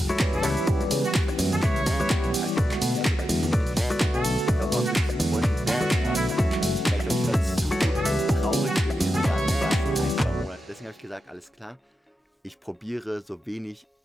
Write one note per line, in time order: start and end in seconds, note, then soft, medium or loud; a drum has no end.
0.00 0.17 E3 medium
0.00 0.17 F#3 medium
0.00 0.18 A3 medium
0.00 0.18 C#4 medium
0.00 0.18 F#4 loud
0.09 0.38 E4 loud
0.09 0.38 F#4 medium
0.09 0.39 A4 medium
0.09 0.39 C#5 loud
0.09 closed hi-hat soft
0.09 tambourine soft
0.09 high conga loud
0.09 shaker soft
0.19 0.65 E3 medium
0.19 0.65 G3 medium
0.19 0.65 B3 medium
0.19 0.65 C#4 medium
0.19 0.65 G4 loud
0.19 kick loud
0.19 clap loud
0.19 closed hi-hat medium
0.19 tambourine medium
0.19 shaker soft
0.33 0.42 F#1 medium
0.33 0.49 A4 medium
0.33 closed hi-hat soft
0.33 shaker soft
0.43 0.55 C#2 medium
0.43 0.83 E4 medium
0.43 0.83 G4 medium
0.43 0.83 B4 medium
0.43 0.83 C#5 loud
0.43 open hi-hat loud
0.43 ride medium
0.43 tambourine medium
0.43 shaker medium
0.57 closed hi-hat soft
0.57 tambourine soft
0.57 shaker soft
0.67 0.79 C#2 medium
0.67 2.08 E3 medium
0.67 2.08 G3 medium
0.67 2.08 B3 medium
0.67 2.08 C#4 medium
0.67 2.09 G4 medium
0.67 kick loud
0.67 closed hi-hat medium
0.67 tambourine medium
0.67 shaker soft
0.80 muted fingered electric bass stroke soft
0.80 closed hi-hat soft
0.80 high conga loud
0.80 shaker soft
0.91 1.02 C#3 medium
0.91 muted clean electric guitar stroke soft
0.91 open hi-hat loud
0.91 ride medium
0.91 tambourine medium
0.91 shaker medium
1.04 1.11 F#4 medium
1.04 closed hi-hat soft
1.04 tambourine soft
1.04 shaker soft
1.15 1.23 F#4 medium
1.15 kick loud
1.15 clap loud
1.15 closed hi-hat medium
1.15 shaker soft
1.28 muted clean electric guitar stroke loud
1.28 closed hi-hat soft
1.28 shaker soft
1.38 1.59 F#2 medium
1.38 muted clean electric guitar stroke soft
1.38 open hi-hat loud
1.38 ride medium
1.38 tambourine loud
1.38 high conga medium
1.38 shaker medium
1.52 1.60 A4 medium
1.52 closed hi-hat soft
1.52 tambourine soft
1.52 low conga medium
1.52 shaker soft
1.62 1.88 C#2 medium
1.62 1.81 E4 medium
1.62 1.81 G4 medium
1.62 1.81 B4 medium
1.62 2.30 C#5 medium
1.62 1.82 E5 loud
1.62 kick loud
1.62 clap soft
1.62 closed hi-hat medium
1.62 tambourine soft
1.62 shaker soft
1.76 closed hi-hat soft
1.76 tambourine soft
1.76 shaker soft
1.86 1.98 C#3 medium
1.86 kick medium
1.86 open hi-hat loud
1.86 ride medium
1.86 tambourine medium
1.86 low conga medium
1.86 shaker medium
2.00 2.29 E4 medium
2.00 2.29 G4 medium
2.00 2.29 B4 medium
2.00 2.29 C#5 loud
2.00 closed hi-hat soft
2.00 tambourine soft
2.00 high conga medium
2.00 low conga medium
2.00 shaker soft
2.10 2.55 E3 medium
2.10 2.55 G3 medium
2.10 2.55 B3 medium
2.10 2.55 C#4 medium
2.10 2.56 G4 loud
2.10 muted fingered electric bass stroke soft
2.10 kick loud
2.10 clap loud
2.10 closed hi-hat medium
2.10 shaker soft
2.24 2.32 B1 medium
2.24 closed hi-hat soft
2.24 shaker soft
2.34 open hi-hat loud
2.34 ride medium
2.34 tambourine medium
2.34 shaker medium
2.47 closed hi-hat soft
2.47 tambourine soft
2.47 shaker soft
2.57 2.69 B1 loud
2.57 3.98 D3 medium
2.57 3.98 A3 medium
2.57 3.99 B3 medium
2.57 2.71 F#4 loud
2.57 3.99 F#4 medium
2.57 2.71 A4 loud
2.57 2.71 B4 loud
2.57 2.71 D5 loud
2.57 kick loud
2.57 closed hi-hat medium
2.57 tambourine medium
2.57 shaker soft
2.71 muted fingered electric bass stroke soft
2.71 clap soft
2.71 closed hi-hat soft
2.71 high conga medium
2.71 shaker soft
2.81 2.93 B2 medium
2.81 muted clean electric guitar stroke soft
2.81 open hi-hat loud
2.81 ride medium
2.81 tambourine medium
2.81 shaker medium
2.95 closed hi-hat soft
2.95 tambourine soft
2.95 shaker soft
3.05 kick loud
3.05 clap loud
3.05 closed hi-hat medium
3.05 shaker soft
3.19 muted clean electric guitar stroke medium
3.19 closed hi-hat soft
3.19 shaker soft
3.29 3.49 E2 loud
3.29 muted clean electric guitar stroke soft
3.29 open hi-hat loud
3.29 ride medium
3.29 tambourine medium
3.29 high conga medium
3.29 shaker medium
3.42 closed hi-hat soft
3.42 tambourine soft
3.42 low conga medium
3.42 shaker soft
3.53 3.78 B1 medium
3.53 3.72 F#4 medium
3.53 3.72 A4 medium
3.53 3.72 B4 medium
3.53 3.72 D5 loud
3.53 kick loud
3.53 closed hi-hat medium
3.53 tambourine medium
3.53 shaker soft
3.66 closed hi-hat soft
3.66 tambourine soft
3.66 shaker soft
3.77 3.88 B2 loud
3.77 kick medium
3.77 open hi-hat loud
3.77 ride medium
3.77 tambourine loud
3.77 shaker medium
3.90 4.19 F#4 medium
3.90 4.19 A4 medium
3.90 4.19 B4 medium
3.90 4.20 D5 loud
3.90 closed hi-hat soft
3.90 tambourine soft
3.90 high conga medium
3.90 shaker soft
4.00 4.46 D3 medium
4.00 4.46 A3 medium
4.00 4.46 B3 medium
4.00 4.46 F#4 loud
4.00 kick loud
4.00 clap loud
4.00 closed hi-hat medium
4.00 shaker soft
4.14 4.23 B2 loud
4.14 4.48 A4 loud
4.14 closed hi-hat soft
4.14 shaker soft
4.24 4.36 B1 medium
4.24 open hi-hat medium
4.24 ride medium
4.24 tambourine medium
4.24 shaker medium
4.38 closed hi-hat soft
4.38 tambourine soft
4.38 shaker soft
4.47 4.60 B1 loud
4.47 5.89 D3 medium
4.47 5.89 A3 medium
4.47 5.89 B3 medium
4.47 4.62 F#4 loud
4.47 5.89 F#4 loud
4.47 4.62 A4 loud
4.47 4.62 B4 loud
4.47 4.62 D5 loud
4.47 kick loud
4.47 closed hi-hat medium
4.47 tambourine medium
4.47 shaker soft
4.62 muted fingered electric bass stroke soft
4.62 closed hi-hat soft
4.62 high conga medium
4.62 shaker soft
4.72 4.83 B2 medium
4.72 muted clean electric guitar stroke soft
4.72 open hi-hat loud
4.72 ride medium
4.72 tambourine medium
4.72 shaker medium
4.86 4.92 F#4 medium
4.86 closed hi-hat soft
4.86 tambourine soft
4.86 shaker soft
4.96 5.05 F#4 medium
4.96 kick loud
4.96 clap loud
4.96 closed hi-hat medium
4.96 shaker soft
5.09 muted clean electric guitar stroke medium
5.09 closed hi-hat soft
5.09 shaker soft
5.19 5.40 E2 loud
5.19 muted clean electric guitar stroke soft
5.19 open hi-hat loud
5.19 ride medium
5.19 tambourine medium
5.19 high conga medium
5.19 shaker medium
5.33 closed hi-hat soft
5.33 tambourine soft
5.33 low conga medium
5.33 shaker soft
5.43 5.69 B1 medium
5.43 5.62 F#4 medium
5.43 5.62 A4 medium
5.43 5.62 B4 medium
5.43 5.62 D5 loud
5.43 kick loud
5.43 clap soft
5.43 closed hi-hat medium
5.43 tambourine soft
5.43 shaker soft
5.57 closed hi-hat soft
5.57 tambourine soft
5.57 shaker soft
5.67 5.78 B2 medium
5.67 6.13 F#4 loud
5.67 open hi-hat loud
5.67 ride medium
5.67 tambourine medium
5.67 low conga medium
5.67 shaker medium
5.80 6.10 F#4 loud
5.80 6.10 A4 medium
5.80 6.10 B4 medium
5.80 6.10 D5 loud
5.80 closed hi-hat soft
5.80 tambourine soft
5.80 high conga medium
5.80 low conga medium
5.80 shaker soft
5.91 6.36 D3 medium
5.91 6.36 A3 medium
5.91 6.36 B3 medium
5.91 6.36 F#4 loud
5.91 muted fingered electric bass stroke soft
5.91 kick loud
5.91 clap loud
5.91 closed hi-hat medium
5.91 tambourine medium
5.91 shaker soft
6.04 6.13 B2 medium
6.04 closed hi-hat soft
6.04 shaker soft
6.15 6.26 B1 medium
6.15 6.24 E4 loud
6.15 open hi-hat medium
6.15 ride medium
6.15 tambourine medium
6.15 shaker medium
6.27 6.35 E4 medium
6.27 closed hi-hat soft
6.27 tambourine soft
6.27 shaker soft
6.38 6.50 F#2 loud
6.38 7.79 E3 medium
6.38 7.79 F#3 medium
6.38 7.80 A3 medium
6.38 7.80 C#4 medium
6.38 6.52 F#4 loud
6.38 7.80 F#4 loud
6.38 6.52 A4 loud
6.38 6.52 C#5 loud
6.38 6.52 E5 loud
6.38 kick loud
6.38 closed hi-hat medium
6.38 tambourine medium
6.38 shaker soft
6.52 muted fingered electric bass stroke soft
6.52 clap soft
6.52 closed hi-hat soft
6.52 high conga medium
6.52 shaker soft
6.62 6.74 F#1 medium
6.62 muted clean electric guitar stroke soft
6.62 open hi-hat loud
6.62 ride medium
6.62 tambourine medium
6.62 shaker medium
6.76 closed hi-hat soft
6.76 tambourine soft
6.76 shaker soft
6.86 kick loud
6.86 clap loud
6.86 closed hi-hat medium
6.86 shaker soft
6.99 muted clean electric guitar stroke medium
6.99 closed hi-hat soft
6.99 shaker soft
7.10 7.31 B2 loud
7.10 muted clean electric guitar stroke soft
7.10 open hi-hat medium
7.10 ride medium
7.10 tambourine loud
7.10 high conga medium
7.10 shaker medium
7.24 closed hi-hat soft
7.24 tambourine soft
7.24 low conga medium
7.24 shaker soft
7.34 7.59 F#2 medium
7.34 7.52 F#4 medium
7.34 7.53 A4 medium
7.34 7.53 C#5 medium
7.34 7.53 E5 loud
7.34 kick loud
7.34 closed hi-hat medium
7.34 tambourine soft
7.34 shaker soft
7.47 closed hi-hat soft
7.47 tambourine soft
7.47 shaker soft
7.58 7.69 F#1 loud
7.58 kick medium
7.58 open hi-hat loud
7.58 ride medium
7.58 tambourine loud
7.58 shaker medium
7.71 8.00 F#4 medium
7.71 8.00 A4 medium
7.71 8.00 C#5 medium
7.71 8.00 F#5 loud
7.71 closed hi-hat soft
7.71 tambourine soft
7.71 high conga medium
7.71 shaker soft
7.81 8.27 E3 medium
7.81 8.27 G3 medium
7.81 8.27 B3 medium
7.81 8.27 C#4 medium
7.81 8.27 G4 loud
7.81 kick loud
7.81 clap loud
7.81 closed hi-hat medium
7.81 shaker soft
7.95 8.03 F#1 medium
7.95 8.11 A4 loud
7.95 closed hi-hat soft
7.95 shaker soft
8.05 8.16 C#2 medium
8.05 8.45 G4 loud
8.05 8.45 B4 medium
8.05 8.45 C#5 medium
8.05 8.45 E5 loud
8.05 open hi-hat medium
8.05 ride medium
8.05 tambourine loud
8.05 shaker medium
8.18 closed hi-hat soft
8.18 tambourine soft
8.18 shaker soft
8.28 8.40 C#2 loud
8.28 9.70 E3 medium
8.28 9.70 G3 medium
8.28 9.70 B3 medium
8.28 9.70 C#4 medium
8.28 9.70 G4 loud
8.28 kick loud
8.28 closed hi-hat medium
8.28 tambourine medium
8.28 shaker soft
8.42 closed hi-hat soft
8.42 tambourine soft
8.42 high conga loud
8.42 shaker soft
8.53 8.64 C#3 medium
8.53 muted clean electric guitar stroke soft
8.53 open hi-hat loud
8.53 ride medium
8.53 tambourine loud
8.53 shaker medium
8.66 8.73 F#4 medium
8.66 closed hi-hat soft
8.66 tambourine soft
8.66 shaker soft
8.77 8.86 F#4 medium
8.77 kick loud
8.77 clap loud
8.77 closed hi-hat medium
8.77 shaker soft
8.90 muted clean electric guitar stroke medium
8.90 closed hi-hat soft
8.90 tambourine soft
8.90 shaker soft
9.00 9.21 F#2 loud
9.00 muted clean electric guitar stroke soft
9.00 open hi-hat medium
9.00 ride medium
9.00 tambourine loud
9.00 high conga medium
9.00 shaker medium
9.14 9.22 A4 loud
9.14 closed hi-hat soft
9.14 tambourine soft
9.14 low conga medium
9.14 shaker soft
9.24 9.50 C#2 medium
9.24 9.43 G4 medium
9.24 9.43 B4 medium
9.24 9.43 C#5 medium
9.24 9.92 C#5 loud
9.24 9.43 E5 loud
9.24 kick loud
9.24 clap soft
9.24 closed hi-hat medium
9.24 tambourine soft
9.24 shaker soft
9.38 closed hi-hat soft
9.38 tambourine soft
9.38 shaker soft
9.48 9.59 C#3 loud
9.48 kick medium
9.48 open hi-hat loud
9.48 ride medium
9.48 tambourine loud
9.48 low conga medium
9.48 shaker medium
9.61 9.90 G4 medium
9.61 9.91 B4 medium
9.61 9.91 C#5 medium
9.61 9.91 E5 loud
9.61 closed hi-hat soft
9.61 tambourine soft
9.61 high conga loud
9.61 low conga loud
9.61 shaker soft
9.72 10.17 E3 medium
9.72 10.17 G3 medium
9.72 10.17 B3 medium
9.72 10.17 C#4 medium
9.72 10.17 G4 loud
9.72 muted fingered electric bass stroke soft
9.72 kick loud
9.72 clap loud
9.72 closed hi-hat medium
9.72 shaker soft
9.85 9.94 C#3 medium
9.85 closed hi-hat soft
9.85 tambourine soft
9.85 shaker soft
9.95 10.07 C#2 medium
9.95 open hi-hat medium
9.95 ride medium
9.95 tambourine loud
9.95 shaker medium
10.09 closed hi-hat soft
10.09 tambourine soft
10.09 shaker soft
10.19 10.42 B1 medium
10.19 10.37 D3 medium
10.19 10.38 A3 medium
10.19 10.42 A4 medium
10.19 10.42 B4 medium
10.19 10.42 D5 medium
10.19 kick loud
10.19 clap medium
10.19 floor tom loud